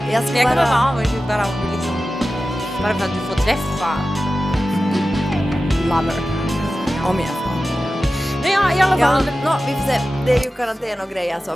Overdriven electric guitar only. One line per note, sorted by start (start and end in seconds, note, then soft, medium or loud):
0.00 0.27 C#3 medium
0.00 0.28 G#3 medium
0.00 0.29 C#4 medium
0.00 0.29 F4 medium
0.28 1.03 C#3 medium
0.28 0.67 G#3 medium
0.28 0.66 C#4 medium
0.28 0.65 F4 medium
0.66 1.04 G#3 medium
0.66 1.03 C#4 medium
0.66 1.03 F4 medium
1.05 1.83 B2 medium
1.05 1.45 F#3 medium
1.05 1.45 B3 medium
1.05 1.43 D4 medium
1.44 2.22 F#3 medium
1.44 2.22 B3 medium
1.44 2.21 D4 medium
2.22 2.59 B2 medium
2.22 2.60 F#3 medium
2.22 2.62 B3 medium
2.22 2.61 D4 medium
2.60 3.36 B2 medium
2.60 3.00 F#3 medium
2.60 3.00 B3 medium
2.60 2.97 D4 medium
2.99 3.37 F#3 medium
2.99 3.39 B3 medium
2.99 3.36 D4 medium
3.37 4.15 G2 medium
3.37 4.16 D3 medium
3.37 3.78 G3 medium
3.37 3.77 B3 medium
3.37 3.75 D4 medium
3.76 4.53 G3 medium
3.76 4.53 B3 medium
3.76 4.52 D4 medium
4.53 5.33 G2 medium
4.53 4.91 D3 medium
4.53 4.92 G3 medium
4.53 4.93 B3 medium
4.53 4.94 D4 medium
4.92 5.68 D3 medium
4.92 5.33 G3 medium
4.92 5.32 B3 medium
4.92 5.30 D4 medium
5.31 5.70 G3 soft
5.31 5.69 B3 medium
5.31 5.69 D4 medium
5.70 6.48 E3 medium
5.70 6.11 G#3 medium
5.70 6.09 B3 medium
5.70 6.08 E4 medium
6.09 6.87 G#3 medium
6.09 6.86 B3 medium
6.09 6.85 E4 medium
6.86 7.24 E3 medium
6.86 7.25 G#3 medium
6.86 7.26 B3 medium
6.86 7.27 E4 medium
7.25 8.02 E3 medium
7.25 7.66 G#3 medium
7.25 7.65 B3 medium
7.25 7.64 E4 medium
7.65 8.03 G#3 medium
7.65 8.03 B3 medium
7.65 8.02 E4 medium
8.03 8.82 C#3 medium
8.03 8.43 G#3 medium
8.03 8.42 C#4 medium
8.03 8.41 F4 medium
8.42 9.20 G#3 medium
8.42 9.19 C#4 medium
8.42 9.18 F4 medium
9.19 9.56 C#3 medium
9.19 9.57 G#3 medium
9.19 9.58 C#4 medium
9.19 9.59 F4 medium
9.58 10.34 C#3 medium
9.58 9.99 G#3 medium
9.58 9.98 C#4 medium
9.58 9.96 F4 medium
9.97 10.36 G#3 medium
9.97 10.35 C#4 medium
9.97 10.35 F4 medium
10.37 10.42 B2 medium
10.37 10.42 F#3 medium
10.37 10.42 B3 medium
10.37 10.42 D4 medium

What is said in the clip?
Jag ska Men jag kommer bara- vara avundsjuk bara om du liksom... Bara för att du får träffa din lover. Ja. Om jag får. Nu ja, i alla Ja, fall. nå, vi får se. Det är ju karantän och grejer så.